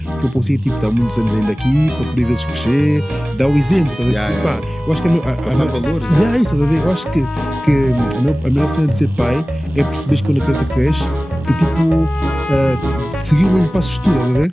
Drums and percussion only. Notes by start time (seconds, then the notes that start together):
0.05 high conga, short guiro
0.22 short guiro
0.37 high conga, long guiro
0.66 high conga, short guiro
0.83 short guiro
0.97 high conga, high timbale, long guiro
1.27 high conga, high timbale, short guiro
1.42 high timbale, short guiro
1.57 high conga, high timbale, long guiro
1.86 high conga, high timbale, low timbale, short guiro
2.03 high timbale, short guiro
2.18 high conga, high timbale, long guiro
2.48 high conga, high timbale, short guiro
2.64 high timbale, short guiro
2.79 high conga, high timbale, long guiro
3.10 high conga, high timbale, low timbale, short guiro
3.25 high timbale, short guiro
3.40 high conga, high timbale, long guiro
3.70 high conga, high timbale, short guiro
3.86 high timbale, short guiro
4.02 high conga, high timbale, long guiro
4.32 high conga, high timbale, low timbale, short guiro
4.47 high timbale, short guiro
4.63 high conga, high timbale, long guiro
4.93 high conga, high timbale, short guiro
5.08 high timbale, short guiro
5.23 high conga, high timbale, long guiro
5.39 high timbale
5.53 high conga, high timbale, short guiro
5.69 low timbale, short guiro
5.84 cowbell, high conga, long guiro
6.14 high conga, short guiro
6.29 short guiro
6.44 cowbell, high conga, low conga, long guiro
6.75 high conga, short guiro
6.90 short guiro
7.05 cowbell, high conga, long guiro
7.37 high conga, short guiro
7.52 short guiro
7.67 cowbell, high conga, low conga, long guiro
7.84 high conga
7.97 high conga, low timbale, short guiro
8.13 short guiro
8.27 cowbell, high conga, long guiro
8.58 high conga, short guiro
8.73 short guiro
8.88 cowbell, high conga, low conga, long guiro
9.18 high conga, low timbale, short guiro
9.34 short guiro
9.48 cowbell, high conga, long guiro
9.63 high conga
9.79 high conga, short guiro
9.94 short guiro
10.09 cowbell, high conga, low conga, long guiro
10.25 high timbale
10.39 high conga, short guiro
10.54 low timbale, short guiro
10.69 cowbell, high conga, long guiro
10.86 high conga
11.00 high conga, short guiro
11.15 short guiro
11.30 cowbell, high conga, low conga, long guiro
11.47 high conga
11.62 high conga, low timbale, short guiro
11.76 short guiro
11.92 cowbell, high conga, long guiro
12.22 high conga, short guiro
12.38 short guiro
12.53 cowbell, high conga, low conga, long guiro
12.68 high conga
12.82 high conga, low conga, low timbale, short guiro
12.99 short guiro
13.12 cowbell, high conga, long guiro
13.28 high conga
13.44 high conga, short guiro
13.59 short guiro
13.74 cowbell, high conga, low conga, long guiro
14.04 high conga, short guiro
14.20 short guiro
14.35 cowbell, high conga, long guiro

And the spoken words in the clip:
que eu consiga, tipo, estar muitos anos ainda aqui, para poder vê-los crescer, dar o exemplo, estás a ver? Yeah, Porque, pá, eu acho que a, meu- a, a, Passar a- valores, yeah. isso, estás a ver? Eu acho que, que a, meu, a melhor cena de ser pai é perceber que quando a criança cresce, que tipo. Uh, seguir o mesmo passo que tu, estás a ver?